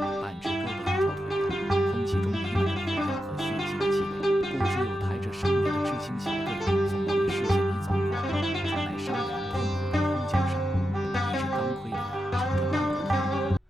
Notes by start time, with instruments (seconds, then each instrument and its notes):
Already playing: tanpura G2 D3 G3, sitar D4
0.02 sitar G4, tabla na
0.45 tanpura G2, sitar E4, tabla tin
0.66 sitar F4, tabla na
0.86 sitar G4, tabla na, tabla ge
1.05 tanpura D3, sitar G4, tabla te
1.28 sitar G4, tabla te
1.39 tabla te
1.49 sitar F4, tabla ke
1.60 tanpura G3, tabla te
1.70 sitar G4, tabla na, tabla ge
1.92 sitar G4
2.12 sitar G4, tabla tin, tabla ge
2.17 tanpura G3
2.33 sitar E4
2.44 sitar F4
2.55 sitar G4, tabla na, tabla ge
2.66 sitar E4
2.76 tanpura G2, sitar F4
2.87 sitar E4
2.97 sitar D4, tabla na
3.08 sitar C4
3.17 tabla na
3.31 tanpura D3
3.38 sitar E4, tabla tin
3.59 sitar F4, tabla na
3.80 sitar G4, tabla te
3.86 tanpura G3, tabla te
4.00 sitar G4, tabla ke
4.11 tabla te
4.20 sitar G4, tabla te
4.30 tabla te
4.41 tanpura G3, sitar F4, tabla ke
4.51 tabla te
4.61 sitar F4, tabla na, tabla ge
4.84 sitar G4
4.99 tanpura G2, tabla tin, tabla ge
5.43 sitar G4, tabla na, tabla ge
5.55 tanpura D3
5.65 sitar D4
5.85 sitar G4, tabla na
6.10 tanpura G3
6.26 sitar E4, tabla tin
6.46 sitar F4, tabla na
6.60 sitar A4
6.67 tanpura G3, sitar G4, tabla na, tabla ge
6.87 sitar G4, tabla ge
7.07 sitar G4, tabla te
7.17 tabla te
7.23 tanpura G2
7.28 sitar F4, tabla ke
7.38 tabla te
7.44 sitar A4
7.49 sitar G4, tabla na, tabla ge
7.71 sitar G4
7.79 tanpura D3
7.90 sitar G4, tabla tin, tabla ge
8.12 sitar A#3, tabla na
8.23 sitar C4
8.28 tanpura G3, sitar E4, tabla na, tabla ge
8.33 sitar D4
8.42 sitar E4
8.52 sitar F4, tabla te
8.62 sitar E4, tabla ge
8.72 sitar D4, tabla na
8.89 tanpura G3
8.93 sitar G4
9.07 sitar C4
9.12 sitar A#3 G4, tabla tin
9.33 sitar G4, tabla na
9.43 tanpura G2
9.53 sitar C4 G4, tabla na, tabla ge
9.72 tabla ge
9.93 sitar D4 G4, tabla tin, tabla ge
9.98 tanpura D3
10.14 tabla na
10.34 tanpura D3, sitar C4, tabla na, tabla ge
10.74 tabla tin, tabla ge
10.88 tanpura G3
10.95 sitar G4, tabla na
11.05 tabla ke
11.14 sitar A#3, tabla na, tabla ge
11.33 sitar C4, tabla te
11.42 tanpura G3
11.53 sitar G4, tabla na
11.92 tanpura G2, sitar A#3, tabla tin
12.13 sitar G4, tabla na
12.32 sitar C4, tabla na, tabla ge
12.50 tanpura D3, sitar G4, tabla ge
12.71 sitar D4, tabla te
12.81 tabla te
12.90 tabla ke
13.00 tanpura G3, tabla te
13.10 sitar C4, tabla na, tabla ge
13.32 sitar G4
13.51 tabla tin, tabla ge